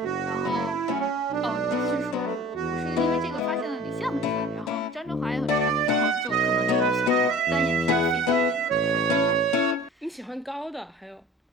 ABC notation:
X:1
M:3/4
L:1/16
Q:1/4=144
K:A
V:1 name="Accordion"
F4 E4 C C3 | D8 B, A,3 | F4 E3 D B,2 A,2- | A,8 z4 |
[K:D] z4 d d3 f4 | ^d4 c B3 d2 e2- | e4 f4 e4 | c8- c2 z2 |]
V:2 name="Steel-string acoustic guitar"
z4 [F,A,C]2 z2 [F,A,C]2 z2 | z4 [F,B,D]2 z2 [F,B,D]2 z2 | z4 [G,B,E]2 z2 [G,B,E]2 z2 | z4 [A,CE]2 z2 [A,CE]2 z2 |
[K:D] z4 [A,DF]2 z2 [A,DF]2 z2 | z4 [B,^DF]2 z2 [B,DF]2 z2 | z4 [B,E^G]2 z2 [B,EG]2 z2 | z4 [CEA]2 z2 [CEA]2 z2 |]
V:3 name="Tuba" clef=bass
F,,,12 | B,,,12 | E,,12 | A,,,12 |
[K:D] D,,12 | B,,,12 | E,,12 | A,,,12 |]